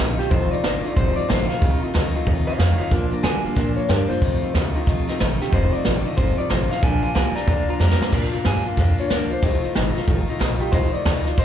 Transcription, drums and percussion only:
0.20 snare, closed hi-hat
0.31 kick, closed hi-hat
0.52 closed hi-hat
0.64 snare, closed hi-hat
0.85 closed hi-hat
0.97 kick, closed hi-hat
1.17 closed hi-hat
1.30 snare, closed hi-hat
1.50 snare, closed hi-hat
1.62 kick, closed hi-hat
1.82 closed hi-hat
1.94 snare, closed hi-hat
2.15 closed hi-hat
2.27 kick, closed hi-hat
2.47 closed hi-hat
2.59 snare, closed hi-hat
2.79 closed hi-hat
2.91 kick, closed hi-hat
3.12 closed hi-hat
3.24 snare, closed hi-hat
3.44 closed hi-hat
3.56 kick, snare, closed hi-hat
3.78 closed hi-hat
3.89 snare, closed hi-hat
4.10 closed hi-hat
4.22 kick, closed hi-hat
4.42 closed hi-hat
4.54 snare, closed hi-hat
4.75 closed hi-hat
4.87 kick, snare, closed hi-hat
5.08 snare, closed hi-hat
5.20 snare, closed hi-hat
5.41 snare, closed hi-hat
5.52 kick, closed hi-hat
5.73 closed hi-hat
5.85 snare, closed hi-hat
6.06 closed hi-hat
6.18 kick, closed hi-hat
6.39 closed hi-hat
6.50 snare, closed hi-hat
6.71 snare, closed hi-hat
6.83 kick, closed hi-hat
7.03 closed hi-hat
7.15 snare, closed hi-hat
7.36 snare, closed hi-hat
7.47 kick, closed hi-hat
7.68 closed hi-hat
7.80 snare
7.91 snare
8.02 snare
8.13 kick, crash
8.33 closed hi-hat
8.45 snare, closed hi-hat
8.65 closed hi-hat
8.77 kick, snare, closed hi-hat
8.98 closed hi-hat
9.10 snare, closed hi-hat
9.31 closed hi-hat
9.43 kick, closed hi-hat
9.63 closed hi-hat
9.75 snare, closed hi-hat
9.96 snare, closed hi-hat
10.08 kick, closed hi-hat
10.29 closed hi-hat
10.40 snare, closed hi-hat
10.61 closed hi-hat
10.73 kick, closed hi-hat
10.93 closed hi-hat
11.05 snare, closed hi-hat
11.26 snare, closed hi-hat
11.38 kick, closed hi-hat

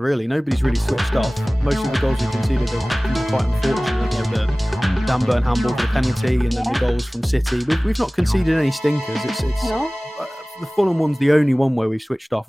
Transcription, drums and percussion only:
0.51 kick, closed hi-hat
0.65 cross-stick
0.75 open hi-hat
0.88 cross-stick, closed hi-hat
0.99 kick, clap, closed hi-hat
1.12 cross-stick
1.23 open hi-hat
1.36 closed hi-hat
1.47 kick, closed hi-hat
1.71 open hi-hat
1.84 closed hi-hat
1.95 kick, clap, closed hi-hat
2.19 open hi-hat
2.32 closed hi-hat
2.43 kick, closed hi-hat
2.57 cross-stick
2.67 open hi-hat
2.80 closed hi-hat
2.91 kick, clap, closed hi-hat
3.04 cross-stick
3.15 open hi-hat
3.29 closed hi-hat
3.39 kick, closed hi-hat
3.63 clap, open hi-hat
3.77 closed hi-hat
3.87 kick, clap, closed hi-hat
4.11 open hi-hat
4.25 closed hi-hat
4.35 kick, closed hi-hat
4.49 cross-stick
4.59 open hi-hat
4.73 cross-stick, closed hi-hat
4.83 kick, clap, closed hi-hat
4.97 cross-stick
5.07 open hi-hat
5.21 closed hi-hat
5.31 kick, closed hi-hat
5.55 open hi-hat
5.69 closed hi-hat
5.79 kick, clap, closed hi-hat
6.03 open hi-hat
6.17 closed hi-hat
6.27 kick, closed hi-hat
6.41 cross-stick
6.51 open hi-hat
6.64 closed hi-hat
6.75 kick, clap, closed hi-hat
6.88 cross-stick
6.99 open hi-hat
7.12 closed hi-hat
7.23 kick, closed hi-hat
7.47 clap, open hi-hat
7.60 closed hi-hat
7.71 kick, clap, closed hi-hat
7.95 open hi-hat
8.08 closed hi-hat
8.19 kick
9.15 snare
9.28 snare
9.39 kick

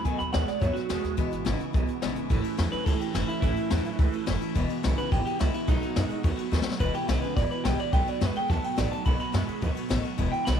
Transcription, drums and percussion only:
0.05 kick, closed hi-hat
0.20 closed hi-hat
0.34 snare, closed hi-hat
0.48 snare, closed hi-hat
0.62 kick, snare, closed hi-hat
0.76 snare, closed hi-hat
0.90 snare, closed hi-hat
1.04 snare, closed hi-hat
1.18 kick, closed hi-hat
1.32 closed hi-hat
1.46 snare, closed hi-hat
1.60 closed hi-hat
1.74 kick, closed hi-hat
1.89 closed hi-hat
2.02 snare, closed hi-hat
2.16 closed hi-hat
2.30 kick, ride
2.44 ride
2.58 snare, ride
2.73 ride
2.86 kick, ride
3.01 ride
3.15 snare, ride
3.29 ride
3.42 kick, ride
3.57 ride
3.70 snare, ride
3.85 ride
3.99 kick, snare, ride
4.13 ride
4.27 snare, ride
4.41 ride
4.56 kick, ride
4.70 ride
4.84 snare, ride
4.98 ride
5.12 kick, snare, ride
5.26 ride
5.40 snare, ride
5.54 ride
5.68 kick, ride
5.82 ride
5.96 snare, ride
6.10 ride
6.24 kick, ride
6.38 ride
6.53 snare
6.62 snare
6.71 snare
6.80 kick, ride
6.94 ride
7.09 snare, ride
7.23 ride
7.37 kick, snare, ride
7.51 ride
7.65 snare, ride
7.79 ride
7.92 kick, ride
8.07 ride
8.21 snare, ride
8.36 ride
8.50 kick, snare, ride
8.64 ride
8.78 snare, ride
8.92 ride
9.06 kick, ride
9.20 ride
9.34 snare, ride
9.48 ride
9.62 kick, ride
9.76 ride
9.90 snare, ride
10.04 ride
10.19 kick, ride
10.33 ride
10.47 snare, ride

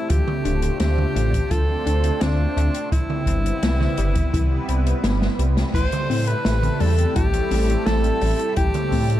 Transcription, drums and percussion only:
0.10 kick, closed hi-hat
0.28 mid tom
0.45 closed hi-hat
0.62 closed hi-hat
0.80 snare, closed hi-hat
0.98 mid tom
1.16 closed hi-hat
1.33 kick, closed hi-hat
1.51 kick, closed hi-hat
1.87 closed hi-hat
2.04 closed hi-hat
2.21 snare, closed hi-hat
2.58 closed hi-hat
2.74 closed hi-hat
2.92 kick, closed hi-hat
3.10 mid tom
3.26 kick, closed hi-hat
3.46 closed hi-hat
3.63 snare, closed hi-hat
3.81 snare, mid tom
3.98 closed hi-hat
4.15 kick, closed hi-hat
4.34 kick, closed hi-hat
4.69 closed hi-hat
4.87 closed hi-hat
5.04 snare, closed hi-hat, high tom
5.22 snare
5.39 closed hi-hat
5.57 snare, closed hi-hat
5.74 kick, closed hi-hat, crash
5.92 closed hi-hat, mid tom
6.11 open hi-hat
6.27 closed hi-hat
6.45 snare, closed hi-hat
6.63 closed hi-hat, mid tom
6.80 open hi-hat
6.98 closed hi-hat
7.16 kick, closed hi-hat
7.34 closed hi-hat
7.51 open hi-hat
7.70 closed hi-hat
7.86 snare, closed hi-hat
8.04 closed hi-hat
8.21 open hi-hat
8.39 closed hi-hat
8.56 kick, closed hi-hat
8.74 closed hi-hat, mid tom
8.92 kick, open hi-hat
9.10 closed hi-hat

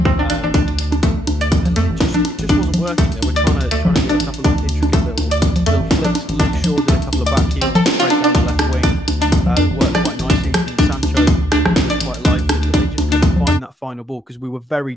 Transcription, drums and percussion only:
0.05 kick
0.30 closed hi-hat
0.54 kick, closed hi-hat
0.68 closed hi-hat
0.79 closed hi-hat
0.92 closed hi-hat, low bongo
1.03 kick, closed hi-hat
1.27 closed hi-hat, low bongo
1.41 closed hi-hat
1.52 kick, closed hi-hat
1.65 closed hi-hat, low conga
1.76 closed hi-hat
2.00 kick, snare, closed hi-hat
2.14 closed hi-hat, low conga
2.25 closed hi-hat, low bongo
2.39 closed hi-hat
2.49 kick, closed hi-hat
2.63 closed hi-hat
2.74 closed hi-hat, low conga
2.87 closed hi-hat
2.98 kick, closed hi-hat
3.12 closed hi-hat
3.22 closed hi-hat, low bongo
3.36 closed hi-hat
3.47 kick, closed hi-hat
3.61 closed hi-hat
3.71 closed hi-hat
3.85 low conga
3.96 kick, snare, closed hi-hat
4.09 closed hi-hat
4.20 closed hi-hat
4.34 closed hi-hat
4.44 kick, closed hi-hat
4.58 closed hi-hat
4.69 closed hi-hat
4.83 closed hi-hat, low bongo
4.93 kick, closed hi-hat
5.18 closed hi-hat, low bongo
5.31 closed hi-hat
5.42 kick, closed hi-hat
5.56 closed hi-hat, low conga
5.66 closed hi-hat
5.91 kick, snare, closed hi-hat
6.04 closed hi-hat, low conga
6.15 closed hi-hat, low bongo
6.29 closed hi-hat
6.40 kick, closed hi-hat
6.53 closed hi-hat
6.64 closed hi-hat, low conga
6.78 closed hi-hat, low bongo
6.88 kick, closed hi-hat
7.02 closed hi-hat
7.13 closed hi-hat, low bongo
7.26 closed hi-hat
7.37 kick, closed hi-hat
7.51 closed hi-hat
7.61 closed hi-hat
7.75 closed hi-hat, low conga
7.86 snare, closed hi-hat
8.00 closed hi-hat
8.10 closed hi-hat
8.24 closed hi-hat
8.35 kick, closed hi-hat
8.48 closed hi-hat
8.59 cross-stick, closed hi-hat, low bongo
8.73 closed hi-hat
8.83 kick, closed hi-hat
9.08 closed hi-hat, low bongo
9.22 closed hi-hat
9.32 kick, closed hi-hat
9.46 low conga
9.57 closed hi-hat
9.81 kick, snare, closed hi-hat
9.95 cross-stick, closed hi-hat, low conga
10.05 closed hi-hat, low bongo
10.19 closed hi-hat
10.30 kick, closed hi-hat
10.44 closed hi-hat
10.54 cross-stick, closed hi-hat, low conga
10.68 closed hi-hat
10.79 kick, closed hi-hat
10.92 closed hi-hat
11.03 closed hi-hat, low bongo
11.17 closed hi-hat
11.27 kick, closed hi-hat
11.52 cross-stick, closed hi-hat
11.65 cross-stick, low conga
11.76 kick, snare, closed hi-hat
11.90 closed hi-hat
12.00 closed hi-hat
12.14 closed hi-hat
12.25 kick, closed hi-hat
12.39 closed hi-hat
12.49 cross-stick, closed hi-hat, low bongo
12.63 closed hi-hat
12.74 kick, closed hi-hat
12.98 closed hi-hat, low bongo
13.12 closed hi-hat
13.22 kick, closed hi-hat
13.36 low conga
13.47 closed hi-hat

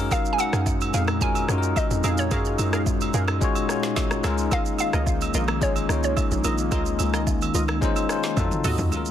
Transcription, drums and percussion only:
0.11 kick, high agogo, shaker
0.25 shaker
0.38 high agogo, shaker
0.53 cross-stick, shaker
0.66 kick, low woodblock, shaker
0.81 high agogo, shaker
0.94 shaker
1.07 cross-stick, high agogo
1.21 kick, shaker
1.35 high agogo, shaker
1.49 cross-stick, shaker
1.63 shaker
1.76 kick, high agogo, low woodblock, shaker
1.91 shaker
2.04 high agogo, shaker
2.18 shaker
2.31 kick, high agogo, shaker
2.45 shaker
2.58 high agogo, shaker
2.73 cross-stick, shaker
2.86 kick, low woodblock, shaker
3.01 high agogo, shaker
3.14 shaker
3.28 cross-stick, high agogo
3.41 kick, shaker
3.55 high agogo, shaker
3.69 cross-stick, shaker
3.83 snare, shaker
3.96 kick, snare, high agogo, low woodblock, shaker
4.11 cross-stick, shaker
4.24 cross-stick, snare, high agogo, shaker
4.38 shaker
4.51 kick, high agogo, shaker
4.66 shaker
4.78 high agogo, shaker
4.93 cross-stick, shaker
5.06 kick, low woodblock, shaker
5.21 high agogo, shaker
5.34 shaker
5.48 cross-stick, high agogo
5.62 kick, shaker
5.76 high agogo, shaker
5.89 cross-stick, shaker
6.03 shaker
6.17 kick, high agogo, low woodblock, shaker
6.31 shaker
6.44 high agogo, shaker
6.58 shaker
6.72 kick, high agogo, shaker
6.86 shaker
6.99 high agogo, shaker
7.14 cross-stick, shaker
7.27 kick, low woodblock, shaker
7.42 high agogo, shaker
7.54 shaker
7.68 cross-stick, high agogo
7.82 kick, shaker
7.96 high agogo, shaker
8.09 cross-stick, shaker
8.24 snare, shaker
8.37 kick, high tom, high agogo, low woodblock, shaker
8.51 mid tom, shaker
8.64 mid tom, open hi-hat, high agogo, shaker
8.78 floor tom, shaker
8.92 high agogo, shaker
9.05 shaker

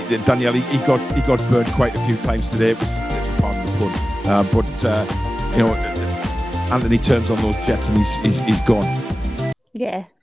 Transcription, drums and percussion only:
1.10 kick, shaker
1.24 closed hi-hat, shaker
1.39 open hi-hat, shaker
1.53 closed hi-hat, shaker
1.67 kick, snare, clap, shaker
1.81 closed hi-hat, shaker
1.96 open hi-hat, shaker
2.10 closed hi-hat, shaker
2.24 kick, shaker
2.38 closed hi-hat, shaker
2.52 open hi-hat, shaker
2.67 closed hi-hat, shaker
2.81 kick, snare, clap, shaker
2.95 closed hi-hat, shaker
3.10 open hi-hat, shaker
3.24 closed hi-hat, shaker
3.38 kick, shaker
3.53 closed hi-hat, shaker
3.67 open hi-hat, shaker
3.81 closed hi-hat, shaker
3.95 kick, snare, clap, shaker
4.10 closed hi-hat, shaker
4.24 open hi-hat, shaker
4.38 closed hi-hat, shaker
4.53 kick, shaker
4.67 closed hi-hat, shaker
4.81 open hi-hat, shaker
4.96 closed hi-hat, shaker
5.10 kick, snare, clap, shaker
5.24 closed hi-hat, shaker
5.39 open hi-hat, shaker
5.53 closed hi-hat, shaker
5.67 kick, shaker
5.81 closed hi-hat, shaker
5.96 open hi-hat, shaker
6.10 closed hi-hat, shaker
6.24 kick, snare, clap, shaker
6.38 closed hi-hat, shaker
6.53 open hi-hat, shaker
6.67 closed hi-hat, shaker
6.81 kick, shaker
6.95 closed hi-hat, shaker
7.10 open hi-hat, shaker
7.24 closed hi-hat, shaker
7.38 kick, snare, clap, shaker
7.53 closed hi-hat, shaker
7.67 open hi-hat, shaker
7.81 closed hi-hat, shaker
7.96 kick, shaker
8.10 closed hi-hat, shaker
8.24 open hi-hat, shaker
8.38 closed hi-hat, shaker
8.53 kick, snare, clap, shaker
8.67 closed hi-hat, shaker
8.81 open hi-hat, shaker
8.96 closed hi-hat, shaker
9.10 kick, shaker
9.24 closed hi-hat, shaker
9.38 open hi-hat, shaker

